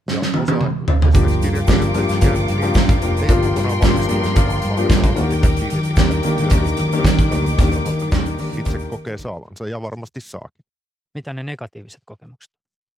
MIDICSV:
0, 0, Header, 1, 5, 480
1, 0, Start_track
1, 0, Key_signature, -2, "minor"
1, 0, Tempo, 537153
1, 1018, Time_signature, 4, 2, 24, 8
1, 10657, End_track
2, 0, Start_track
2, 0, Title_t, "String section"
2, 0, Program_c, 0, 48
2, 1005, Note_on_c, 0, 65, 77
2, 1006, Note_on_c, 0, 79, 71
2, 1015, Note_on_c, 0, 70, 61
2, 1015, Note_on_c, 0, 86, 75
2, 2920, Note_off_c, 0, 86, 0
2, 2923, Note_on_c, 0, 84, 83
2, 4577, Note_off_c, 0, 65, 0
2, 4593, Note_off_c, 0, 84, 0
2, 4607, Note_on_c, 0, 51, 69
2, 4610, Note_on_c, 0, 86, 75
2, 8651, Note_off_c, 0, 51, 0
2, 8651, Note_off_c, 0, 79, 0
2, 8652, Note_off_c, 0, 86, 0
2, 8656, Note_off_c, 0, 70, 0
2, 10657, End_track
3, 0, Start_track
3, 0, Title_t, "Grand piano"
3, 0, Program_c, 1, 0
3, 1014, Note_on_c, 1, 53, 79
3, 1018, Note_on_c, 1, 62, 73
3, 1019, Note_on_c, 1, 58, 73
3, 1023, Note_on_c, 1, 67, 91
3, 1183, Control_c, 1, 64, 127
3, 1378, Note_off_c, 1, 53, 0
3, 1380, Note_off_c, 1, 58, 0
3, 1380, Note_off_c, 1, 62, 0
3, 1382, Note_off_c, 1, 67, 0
3, 1492, Note_on_c, 1, 53, 85
3, 1501, Note_on_c, 1, 58, 72
3, 1503, Note_on_c, 1, 62, 82
3, 1506, Note_on_c, 1, 67, 95
3, 1677, Note_off_c, 1, 53, 0
3, 1681, Note_off_c, 1, 58, 0
3, 1682, Note_off_c, 1, 62, 0
3, 1683, Note_off_c, 1, 67, 0
3, 1734, Note_on_c, 1, 53, 75
3, 1737, Note_on_c, 1, 58, 73
3, 1743, Note_on_c, 1, 62, 68
3, 1749, Note_on_c, 1, 67, 93
3, 1918, Note_off_c, 1, 53, 0
3, 1919, Note_off_c, 1, 58, 0
3, 1922, Note_off_c, 1, 62, 0
3, 1925, Note_off_c, 1, 67, 0
3, 1975, Note_on_c, 1, 53, 78
3, 1982, Note_on_c, 1, 58, 69
3, 1988, Note_on_c, 1, 62, 81
3, 1990, Note_on_c, 1, 67, 88
3, 2245, Note_off_c, 1, 53, 0
3, 2248, Note_off_c, 1, 58, 0
3, 2251, Note_off_c, 1, 62, 0
3, 2252, Note_off_c, 1, 67, 0
3, 2342, Note_on_c, 1, 53, 86
3, 2348, Note_on_c, 1, 58, 72
3, 2353, Note_on_c, 1, 67, 91
3, 2355, Note_on_c, 1, 62, 74
3, 2609, Note_off_c, 1, 53, 0
3, 2612, Note_off_c, 1, 58, 0
3, 2614, Note_off_c, 1, 67, 0
3, 2615, Note_off_c, 1, 62, 0
3, 2698, Note_on_c, 1, 53, 65
3, 2706, Note_on_c, 1, 58, 71
3, 2710, Note_on_c, 1, 62, 63
3, 2710, Note_on_c, 1, 67, 78
3, 2880, Note_off_c, 1, 53, 0
3, 2884, Note_off_c, 1, 58, 0
3, 2886, Note_off_c, 1, 62, 0
3, 2886, Note_off_c, 1, 67, 0
3, 2932, Note_on_c, 1, 53, 80
3, 2933, Note_on_c, 1, 58, 68
3, 2937, Note_on_c, 1, 62, 76
3, 2941, Note_on_c, 1, 65, 74
3, 2997, Note_on_c, 1, 67, 85
3, 3002, Note_off_c, 1, 65, 0
3, 3297, Note_off_c, 1, 53, 0
3, 3298, Note_off_c, 1, 58, 0
3, 3299, Note_off_c, 1, 62, 0
3, 3330, Note_off_c, 1, 67, 0
3, 3411, Note_on_c, 1, 53, 82
3, 3413, Note_on_c, 1, 58, 73
3, 3418, Note_on_c, 1, 62, 81
3, 3424, Note_on_c, 1, 67, 92
3, 3596, Note_off_c, 1, 53, 0
3, 3597, Note_off_c, 1, 58, 0
3, 3600, Note_off_c, 1, 62, 0
3, 3603, Note_off_c, 1, 67, 0
3, 3643, Note_on_c, 1, 53, 87
3, 3647, Note_on_c, 1, 58, 75
3, 3652, Note_on_c, 1, 62, 79
3, 3653, Note_on_c, 1, 67, 89
3, 3832, Note_off_c, 1, 53, 0
3, 3834, Note_off_c, 1, 58, 0
3, 3836, Note_off_c, 1, 62, 0
3, 3837, Note_off_c, 1, 67, 0
3, 3886, Note_on_c, 1, 53, 83
3, 3891, Note_on_c, 1, 58, 72
3, 3894, Note_on_c, 1, 62, 74
3, 3897, Note_on_c, 1, 65, 87
3, 4160, Note_off_c, 1, 53, 0
3, 4162, Note_off_c, 1, 58, 0
3, 4164, Note_off_c, 1, 62, 0
3, 4165, Note_off_c, 1, 65, 0
3, 4263, Note_on_c, 1, 53, 85
3, 4267, Note_on_c, 1, 58, 75
3, 4275, Note_on_c, 1, 62, 77
3, 4281, Note_on_c, 1, 67, 89
3, 4528, Note_off_c, 1, 53, 0
3, 4530, Note_off_c, 1, 58, 0
3, 4534, Note_off_c, 1, 62, 0
3, 4537, Note_off_c, 1, 67, 0
3, 4608, Note_on_c, 1, 51, 82
3, 4613, Note_on_c, 1, 58, 68
3, 4618, Note_on_c, 1, 62, 73
3, 4625, Note_on_c, 1, 66, 66
3, 4629, Control_c, 1, 64, 0
3, 4677, Note_on_c, 1, 67, 90
3, 4683, Note_off_c, 1, 66, 0
3, 4768, Control_c, 1, 64, 127
3, 5194, Note_off_c, 1, 51, 0
3, 5196, Note_off_c, 1, 58, 0
3, 5199, Note_off_c, 1, 62, 0
3, 5229, Note_off_c, 1, 67, 0
3, 5334, Note_on_c, 1, 51, 79
3, 5340, Note_on_c, 1, 58, 76
3, 5345, Note_on_c, 1, 62, 76
3, 5348, Note_on_c, 1, 67, 91
3, 5516, Note_off_c, 1, 51, 0
3, 5519, Note_off_c, 1, 58, 0
3, 5522, Note_off_c, 1, 62, 0
3, 5523, Note_off_c, 1, 67, 0
3, 5571, Note_on_c, 1, 51, 86
3, 5575, Note_on_c, 1, 58, 77
3, 5580, Note_on_c, 1, 62, 76
3, 5584, Note_on_c, 1, 67, 96
3, 5754, Note_off_c, 1, 51, 0
3, 5756, Note_off_c, 1, 58, 0
3, 5759, Note_off_c, 1, 62, 0
3, 5761, Note_off_c, 1, 67, 0
3, 5816, Note_on_c, 1, 51, 75
3, 5819, Note_on_c, 1, 58, 77
3, 5824, Note_on_c, 1, 62, 75
3, 5828, Note_on_c, 1, 67, 90
3, 6083, Note_off_c, 1, 51, 0
3, 6084, Note_off_c, 1, 58, 0
3, 6087, Note_off_c, 1, 62, 0
3, 6089, Note_off_c, 1, 67, 0
3, 6191, Note_on_c, 1, 51, 88
3, 6192, Note_on_c, 1, 58, 76
3, 6193, Note_on_c, 1, 62, 74
3, 6197, Note_on_c, 1, 67, 99
3, 6450, Note_off_c, 1, 51, 0
3, 6451, Note_off_c, 1, 58, 0
3, 6452, Note_off_c, 1, 62, 0
3, 6453, Note_off_c, 1, 67, 0
3, 6535, Note_on_c, 1, 51, 76
3, 6541, Note_on_c, 1, 58, 65
3, 6543, Note_on_c, 1, 62, 61
3, 6548, Note_on_c, 1, 67, 76
3, 6715, Note_off_c, 1, 51, 0
3, 6718, Note_off_c, 1, 58, 0
3, 6720, Note_off_c, 1, 62, 0
3, 6722, Note_off_c, 1, 67, 0
3, 6778, Note_on_c, 1, 51, 87
3, 6783, Note_on_c, 1, 58, 72
3, 6787, Note_on_c, 1, 62, 74
3, 6791, Note_on_c, 1, 67, 93
3, 7137, Note_off_c, 1, 51, 0
3, 7139, Note_off_c, 1, 58, 0
3, 7141, Note_off_c, 1, 62, 0
3, 7143, Note_off_c, 1, 67, 0
3, 7253, Note_on_c, 1, 51, 88
3, 7259, Note_on_c, 1, 58, 76
3, 7261, Note_on_c, 1, 62, 75
3, 7265, Note_on_c, 1, 67, 91
3, 7434, Note_off_c, 1, 51, 0
3, 7437, Note_off_c, 1, 58, 0
3, 7438, Note_off_c, 1, 62, 0
3, 7440, Note_off_c, 1, 67, 0
3, 7495, Note_on_c, 1, 51, 75
3, 7502, Note_on_c, 1, 58, 80
3, 7505, Note_on_c, 1, 62, 73
3, 7508, Note_on_c, 1, 67, 86
3, 7675, Note_off_c, 1, 51, 0
3, 7678, Note_off_c, 1, 58, 0
3, 7680, Note_off_c, 1, 62, 0
3, 7681, Note_off_c, 1, 67, 0
3, 7729, Note_on_c, 1, 51, 81
3, 7734, Note_on_c, 1, 58, 76
3, 7741, Note_on_c, 1, 62, 69
3, 7745, Note_on_c, 1, 67, 92
3, 7998, Note_off_c, 1, 51, 0
3, 8000, Note_off_c, 1, 58, 0
3, 8004, Note_off_c, 1, 62, 0
3, 8006, Note_off_c, 1, 67, 0
3, 8105, Note_on_c, 1, 51, 82
3, 8107, Note_on_c, 1, 58, 74
3, 8114, Note_on_c, 1, 62, 79
3, 8117, Note_on_c, 1, 67, 90
3, 8366, Note_off_c, 1, 51, 0
3, 8367, Note_off_c, 1, 58, 0
3, 8371, Note_off_c, 1, 62, 0
3, 8372, Note_off_c, 1, 67, 0
3, 8451, Note_on_c, 1, 51, 81
3, 8453, Note_on_c, 1, 58, 64
3, 8456, Note_on_c, 1, 62, 70
3, 8465, Note_on_c, 1, 67, 82
3, 8633, Note_off_c, 1, 51, 0
3, 8634, Note_off_c, 1, 58, 0
3, 8635, Note_off_c, 1, 62, 0
3, 8639, Note_off_c, 1, 67, 0
3, 8704, Control_c, 1, 64, 0
3, 10657, End_track
4, 0, Start_track
4, 0, Title_t, "Fingered electric bass"
4, 0, Program_c, 2, 33
4, 1027, Note_on_c, 2, 31, 93
4, 1215, Note_off_c, 2, 31, 0
4, 1264, Note_on_c, 2, 43, 87
4, 1454, Note_off_c, 2, 43, 0
4, 1507, Note_on_c, 2, 31, 94
4, 1695, Note_off_c, 2, 31, 0
4, 1739, Note_on_c, 2, 43, 87
4, 1841, Note_off_c, 2, 43, 0
4, 1868, Note_on_c, 2, 43, 87
4, 1958, Note_off_c, 2, 43, 0
4, 1987, Note_on_c, 2, 31, 89
4, 2175, Note_off_c, 2, 31, 0
4, 2227, Note_on_c, 2, 43, 83
4, 2415, Note_off_c, 2, 43, 0
4, 2464, Note_on_c, 2, 43, 104
4, 2654, Note_off_c, 2, 43, 0
4, 2705, Note_on_c, 2, 29, 94
4, 2894, Note_off_c, 2, 29, 0
4, 2942, Note_on_c, 2, 31, 104
4, 3133, Note_off_c, 2, 31, 0
4, 3182, Note_on_c, 2, 43, 88
4, 3372, Note_off_c, 2, 43, 0
4, 3420, Note_on_c, 2, 31, 91
4, 3611, Note_off_c, 2, 31, 0
4, 3666, Note_on_c, 2, 43, 82
4, 3764, Note_off_c, 2, 43, 0
4, 3790, Note_on_c, 2, 43, 86
4, 3878, Note_off_c, 2, 43, 0
4, 3900, Note_on_c, 2, 31, 85
4, 4091, Note_off_c, 2, 31, 0
4, 4145, Note_on_c, 2, 43, 97
4, 4334, Note_off_c, 2, 43, 0
4, 4379, Note_on_c, 2, 43, 110
4, 4570, Note_off_c, 2, 43, 0
4, 4631, Note_on_c, 2, 39, 107
4, 5007, Note_off_c, 2, 39, 0
4, 5113, Note_on_c, 2, 51, 83
4, 5297, Note_off_c, 2, 51, 0
4, 5335, Note_on_c, 2, 39, 101
4, 5527, Note_off_c, 2, 39, 0
4, 5584, Note_on_c, 2, 51, 92
4, 5682, Note_off_c, 2, 51, 0
4, 5713, Note_on_c, 2, 51, 98
4, 5799, Note_off_c, 2, 51, 0
4, 5825, Note_on_c, 2, 39, 87
4, 6012, Note_off_c, 2, 39, 0
4, 6073, Note_on_c, 2, 51, 88
4, 6257, Note_off_c, 2, 51, 0
4, 6295, Note_on_c, 2, 51, 91
4, 6486, Note_off_c, 2, 51, 0
4, 6539, Note_on_c, 2, 38, 93
4, 6728, Note_off_c, 2, 38, 0
4, 6783, Note_on_c, 2, 39, 94
4, 6971, Note_off_c, 2, 39, 0
4, 7023, Note_on_c, 2, 51, 86
4, 7210, Note_off_c, 2, 51, 0
4, 7259, Note_on_c, 2, 39, 95
4, 7448, Note_off_c, 2, 39, 0
4, 7498, Note_on_c, 2, 51, 85
4, 7597, Note_off_c, 2, 51, 0
4, 7623, Note_on_c, 2, 51, 94
4, 7711, Note_off_c, 2, 51, 0
4, 7744, Note_on_c, 2, 39, 77
4, 7930, Note_off_c, 2, 39, 0
4, 7980, Note_on_c, 2, 51, 83
4, 8168, Note_off_c, 2, 51, 0
4, 8215, Note_on_c, 2, 51, 98
4, 8405, Note_off_c, 2, 51, 0
4, 8454, Note_on_c, 2, 38, 80
4, 8644, Note_off_c, 2, 38, 0
4, 10657, End_track
5, 0, Start_track
5, 0, Title_t, "Drums"
5, 73, Note_on_c, 9, 38, 64
5, 162, Note_off_c, 9, 38, 0
5, 199, Note_on_c, 9, 38, 70
5, 289, Note_off_c, 9, 38, 0
5, 302, Note_on_c, 9, 48, 70
5, 391, Note_off_c, 9, 48, 0
5, 430, Note_on_c, 9, 48, 80
5, 519, Note_off_c, 9, 48, 0
5, 542, Note_on_c, 9, 47, 82
5, 631, Note_off_c, 9, 47, 0
5, 784, Note_on_c, 9, 43, 98
5, 874, Note_off_c, 9, 43, 0
5, 914, Note_on_c, 9, 43, 104
5, 1004, Note_off_c, 9, 43, 0
5, 1022, Note_on_c, 9, 82, 72
5, 1025, Note_on_c, 9, 36, 103
5, 1026, Note_on_c, 9, 42, 74
5, 1111, Note_off_c, 9, 82, 0
5, 1115, Note_off_c, 9, 36, 0
5, 1116, Note_off_c, 9, 42, 0
5, 1142, Note_on_c, 9, 82, 50
5, 1145, Note_on_c, 9, 42, 49
5, 1231, Note_off_c, 9, 82, 0
5, 1234, Note_off_c, 9, 42, 0
5, 1267, Note_on_c, 9, 82, 57
5, 1274, Note_on_c, 9, 42, 62
5, 1357, Note_off_c, 9, 82, 0
5, 1363, Note_off_c, 9, 42, 0
5, 1385, Note_on_c, 9, 42, 43
5, 1390, Note_on_c, 9, 82, 51
5, 1474, Note_off_c, 9, 42, 0
5, 1479, Note_off_c, 9, 82, 0
5, 1492, Note_on_c, 9, 82, 79
5, 1502, Note_on_c, 9, 36, 97
5, 1513, Note_on_c, 9, 38, 109
5, 1582, Note_off_c, 9, 82, 0
5, 1592, Note_off_c, 9, 36, 0
5, 1603, Note_off_c, 9, 38, 0
5, 1621, Note_on_c, 9, 82, 50
5, 1623, Note_on_c, 9, 42, 45
5, 1710, Note_off_c, 9, 82, 0
5, 1713, Note_off_c, 9, 42, 0
5, 1737, Note_on_c, 9, 42, 70
5, 1738, Note_on_c, 9, 82, 57
5, 1826, Note_off_c, 9, 42, 0
5, 1828, Note_off_c, 9, 82, 0
5, 1864, Note_on_c, 9, 82, 51
5, 1870, Note_on_c, 9, 42, 46
5, 1878, Note_on_c, 9, 38, 35
5, 1953, Note_off_c, 9, 82, 0
5, 1959, Note_off_c, 9, 42, 0
5, 1967, Note_off_c, 9, 38, 0
5, 1976, Note_on_c, 9, 42, 87
5, 1978, Note_on_c, 9, 82, 83
5, 1985, Note_on_c, 9, 36, 88
5, 2066, Note_off_c, 9, 42, 0
5, 2068, Note_off_c, 9, 82, 0
5, 2074, Note_off_c, 9, 36, 0
5, 2099, Note_on_c, 9, 82, 52
5, 2108, Note_on_c, 9, 42, 37
5, 2188, Note_off_c, 9, 82, 0
5, 2197, Note_off_c, 9, 42, 0
5, 2218, Note_on_c, 9, 42, 57
5, 2308, Note_off_c, 9, 42, 0
5, 2337, Note_on_c, 9, 82, 51
5, 2353, Note_on_c, 9, 42, 53
5, 2427, Note_off_c, 9, 82, 0
5, 2443, Note_off_c, 9, 42, 0
5, 2451, Note_on_c, 9, 82, 83
5, 2459, Note_on_c, 9, 36, 99
5, 2469, Note_on_c, 9, 38, 109
5, 2540, Note_off_c, 9, 82, 0
5, 2548, Note_off_c, 9, 36, 0
5, 2558, Note_off_c, 9, 38, 0
5, 2577, Note_on_c, 9, 82, 49
5, 2583, Note_on_c, 9, 36, 108
5, 2583, Note_on_c, 9, 42, 48
5, 2666, Note_off_c, 9, 82, 0
5, 2672, Note_off_c, 9, 36, 0
5, 2673, Note_off_c, 9, 42, 0
5, 2697, Note_on_c, 9, 42, 59
5, 2697, Note_on_c, 9, 82, 49
5, 2786, Note_off_c, 9, 42, 0
5, 2786, Note_off_c, 9, 82, 0
5, 2831, Note_on_c, 9, 42, 42
5, 2834, Note_on_c, 9, 82, 56
5, 2920, Note_off_c, 9, 42, 0
5, 2924, Note_off_c, 9, 82, 0
5, 2936, Note_on_c, 9, 42, 70
5, 2939, Note_on_c, 9, 36, 108
5, 2941, Note_on_c, 9, 82, 71
5, 3025, Note_off_c, 9, 42, 0
5, 3028, Note_off_c, 9, 36, 0
5, 3030, Note_off_c, 9, 82, 0
5, 3062, Note_on_c, 9, 42, 47
5, 3069, Note_on_c, 9, 82, 46
5, 3151, Note_off_c, 9, 42, 0
5, 3158, Note_off_c, 9, 82, 0
5, 3183, Note_on_c, 9, 42, 72
5, 3185, Note_on_c, 9, 82, 51
5, 3273, Note_off_c, 9, 42, 0
5, 3274, Note_off_c, 9, 82, 0
5, 3299, Note_on_c, 9, 42, 43
5, 3308, Note_on_c, 9, 82, 47
5, 3389, Note_off_c, 9, 42, 0
5, 3397, Note_off_c, 9, 82, 0
5, 3411, Note_on_c, 9, 82, 75
5, 3418, Note_on_c, 9, 36, 98
5, 3428, Note_on_c, 9, 38, 105
5, 3500, Note_off_c, 9, 82, 0
5, 3507, Note_off_c, 9, 36, 0
5, 3518, Note_off_c, 9, 38, 0
5, 3537, Note_on_c, 9, 42, 40
5, 3542, Note_on_c, 9, 82, 53
5, 3626, Note_off_c, 9, 42, 0
5, 3632, Note_off_c, 9, 82, 0
5, 3653, Note_on_c, 9, 42, 65
5, 3663, Note_on_c, 9, 82, 58
5, 3742, Note_off_c, 9, 42, 0
5, 3752, Note_off_c, 9, 82, 0
5, 3784, Note_on_c, 9, 42, 44
5, 3787, Note_on_c, 9, 82, 53
5, 3792, Note_on_c, 9, 38, 36
5, 3873, Note_off_c, 9, 42, 0
5, 3876, Note_off_c, 9, 82, 0
5, 3881, Note_off_c, 9, 38, 0
5, 3894, Note_on_c, 9, 42, 82
5, 3898, Note_on_c, 9, 82, 76
5, 3901, Note_on_c, 9, 36, 97
5, 3984, Note_off_c, 9, 42, 0
5, 3987, Note_off_c, 9, 82, 0
5, 3990, Note_off_c, 9, 36, 0
5, 4019, Note_on_c, 9, 82, 54
5, 4023, Note_on_c, 9, 42, 34
5, 4108, Note_off_c, 9, 82, 0
5, 4113, Note_off_c, 9, 42, 0
5, 4126, Note_on_c, 9, 42, 64
5, 4215, Note_off_c, 9, 42, 0
5, 4265, Note_on_c, 9, 82, 49
5, 4266, Note_on_c, 9, 42, 45
5, 4354, Note_off_c, 9, 82, 0
5, 4355, Note_off_c, 9, 42, 0
5, 4376, Note_on_c, 9, 36, 111
5, 4379, Note_on_c, 9, 82, 75
5, 4384, Note_on_c, 9, 38, 113
5, 4465, Note_off_c, 9, 36, 0
5, 4469, Note_off_c, 9, 82, 0
5, 4474, Note_off_c, 9, 38, 0
5, 4499, Note_on_c, 9, 82, 54
5, 4500, Note_on_c, 9, 36, 102
5, 4502, Note_on_c, 9, 42, 52
5, 4588, Note_off_c, 9, 82, 0
5, 4590, Note_off_c, 9, 36, 0
5, 4592, Note_off_c, 9, 42, 0
5, 4614, Note_on_c, 9, 42, 58
5, 4617, Note_on_c, 9, 82, 51
5, 4704, Note_off_c, 9, 42, 0
5, 4707, Note_off_c, 9, 82, 0
5, 4740, Note_on_c, 9, 42, 43
5, 4751, Note_on_c, 9, 82, 54
5, 4829, Note_off_c, 9, 42, 0
5, 4840, Note_off_c, 9, 82, 0
5, 4850, Note_on_c, 9, 42, 74
5, 4855, Note_on_c, 9, 36, 106
5, 4859, Note_on_c, 9, 82, 76
5, 4940, Note_off_c, 9, 42, 0
5, 4944, Note_off_c, 9, 36, 0
5, 4949, Note_off_c, 9, 82, 0
5, 4973, Note_on_c, 9, 42, 50
5, 4986, Note_on_c, 9, 82, 48
5, 5063, Note_off_c, 9, 42, 0
5, 5075, Note_off_c, 9, 82, 0
5, 5095, Note_on_c, 9, 42, 65
5, 5105, Note_on_c, 9, 82, 47
5, 5184, Note_off_c, 9, 42, 0
5, 5195, Note_off_c, 9, 82, 0
5, 5212, Note_on_c, 9, 42, 41
5, 5221, Note_on_c, 9, 82, 50
5, 5301, Note_off_c, 9, 42, 0
5, 5311, Note_off_c, 9, 82, 0
5, 5326, Note_on_c, 9, 82, 76
5, 5335, Note_on_c, 9, 36, 101
5, 5340, Note_on_c, 9, 38, 97
5, 5415, Note_off_c, 9, 82, 0
5, 5424, Note_off_c, 9, 36, 0
5, 5429, Note_off_c, 9, 38, 0
5, 5458, Note_on_c, 9, 42, 45
5, 5463, Note_on_c, 9, 82, 51
5, 5547, Note_off_c, 9, 42, 0
5, 5552, Note_off_c, 9, 82, 0
5, 5568, Note_on_c, 9, 42, 70
5, 5586, Note_on_c, 9, 82, 53
5, 5657, Note_off_c, 9, 42, 0
5, 5675, Note_off_c, 9, 82, 0
5, 5699, Note_on_c, 9, 42, 44
5, 5707, Note_on_c, 9, 82, 48
5, 5789, Note_off_c, 9, 42, 0
5, 5797, Note_off_c, 9, 82, 0
5, 5807, Note_on_c, 9, 42, 83
5, 5819, Note_on_c, 9, 36, 98
5, 5822, Note_on_c, 9, 82, 87
5, 5896, Note_off_c, 9, 42, 0
5, 5908, Note_off_c, 9, 36, 0
5, 5911, Note_off_c, 9, 82, 0
5, 5936, Note_on_c, 9, 42, 33
5, 5954, Note_on_c, 9, 82, 52
5, 6025, Note_off_c, 9, 42, 0
5, 6043, Note_off_c, 9, 82, 0
5, 6047, Note_on_c, 9, 42, 63
5, 6137, Note_off_c, 9, 42, 0
5, 6184, Note_on_c, 9, 82, 56
5, 6189, Note_on_c, 9, 42, 47
5, 6274, Note_off_c, 9, 82, 0
5, 6278, Note_off_c, 9, 42, 0
5, 6295, Note_on_c, 9, 36, 110
5, 6301, Note_on_c, 9, 38, 112
5, 6308, Note_on_c, 9, 82, 88
5, 6385, Note_off_c, 9, 36, 0
5, 6390, Note_off_c, 9, 38, 0
5, 6397, Note_off_c, 9, 82, 0
5, 6421, Note_on_c, 9, 36, 96
5, 6425, Note_on_c, 9, 42, 47
5, 6425, Note_on_c, 9, 82, 57
5, 6511, Note_off_c, 9, 36, 0
5, 6514, Note_off_c, 9, 82, 0
5, 6515, Note_off_c, 9, 42, 0
5, 6538, Note_on_c, 9, 82, 49
5, 6539, Note_on_c, 9, 42, 59
5, 6628, Note_off_c, 9, 82, 0
5, 6629, Note_off_c, 9, 42, 0
5, 6667, Note_on_c, 9, 42, 43
5, 6674, Note_on_c, 9, 82, 53
5, 6756, Note_off_c, 9, 42, 0
5, 6764, Note_off_c, 9, 82, 0
5, 6779, Note_on_c, 9, 36, 106
5, 6779, Note_on_c, 9, 42, 79
5, 6785, Note_on_c, 9, 82, 63
5, 6868, Note_off_c, 9, 36, 0
5, 6869, Note_off_c, 9, 42, 0
5, 6874, Note_off_c, 9, 82, 0
5, 6896, Note_on_c, 9, 42, 47
5, 6902, Note_on_c, 9, 82, 49
5, 6985, Note_off_c, 9, 42, 0
5, 6992, Note_off_c, 9, 82, 0
5, 7019, Note_on_c, 9, 82, 48
5, 7020, Note_on_c, 9, 42, 68
5, 7109, Note_off_c, 9, 82, 0
5, 7110, Note_off_c, 9, 42, 0
5, 7143, Note_on_c, 9, 42, 43
5, 7145, Note_on_c, 9, 82, 49
5, 7232, Note_off_c, 9, 42, 0
5, 7234, Note_off_c, 9, 82, 0
5, 7252, Note_on_c, 9, 82, 68
5, 7258, Note_on_c, 9, 36, 112
5, 7267, Note_on_c, 9, 38, 105
5, 7341, Note_off_c, 9, 82, 0
5, 7347, Note_off_c, 9, 36, 0
5, 7356, Note_off_c, 9, 38, 0
5, 7377, Note_on_c, 9, 82, 53
5, 7384, Note_on_c, 9, 42, 46
5, 7467, Note_off_c, 9, 82, 0
5, 7474, Note_off_c, 9, 42, 0
5, 7492, Note_on_c, 9, 82, 56
5, 7495, Note_on_c, 9, 46, 75
5, 7581, Note_off_c, 9, 82, 0
5, 7585, Note_off_c, 9, 46, 0
5, 7622, Note_on_c, 9, 82, 49
5, 7630, Note_on_c, 9, 42, 47
5, 7711, Note_off_c, 9, 82, 0
5, 7719, Note_off_c, 9, 42, 0
5, 7732, Note_on_c, 9, 42, 84
5, 7733, Note_on_c, 9, 82, 83
5, 7741, Note_on_c, 9, 36, 92
5, 7821, Note_off_c, 9, 42, 0
5, 7822, Note_off_c, 9, 82, 0
5, 7831, Note_off_c, 9, 36, 0
5, 7856, Note_on_c, 9, 82, 57
5, 7869, Note_on_c, 9, 42, 35
5, 7946, Note_off_c, 9, 82, 0
5, 7958, Note_off_c, 9, 42, 0
5, 7969, Note_on_c, 9, 82, 54
5, 7971, Note_on_c, 9, 42, 59
5, 8058, Note_off_c, 9, 82, 0
5, 8061, Note_off_c, 9, 42, 0
5, 8098, Note_on_c, 9, 82, 52
5, 8106, Note_on_c, 9, 42, 46
5, 8187, Note_off_c, 9, 82, 0
5, 8196, Note_off_c, 9, 42, 0
5, 8214, Note_on_c, 9, 36, 110
5, 8216, Note_on_c, 9, 82, 75
5, 8223, Note_on_c, 9, 38, 52
5, 8303, Note_off_c, 9, 36, 0
5, 8305, Note_off_c, 9, 82, 0
5, 8313, Note_off_c, 9, 38, 0
5, 8334, Note_on_c, 9, 82, 51
5, 8423, Note_off_c, 9, 82, 0
5, 8455, Note_on_c, 9, 45, 84
5, 8544, Note_off_c, 9, 45, 0
5, 8586, Note_on_c, 9, 43, 82
5, 8589, Note_on_c, 9, 82, 60
5, 8675, Note_off_c, 9, 43, 0
5, 8678, Note_off_c, 9, 82, 0
5, 10657, End_track
0, 0, End_of_file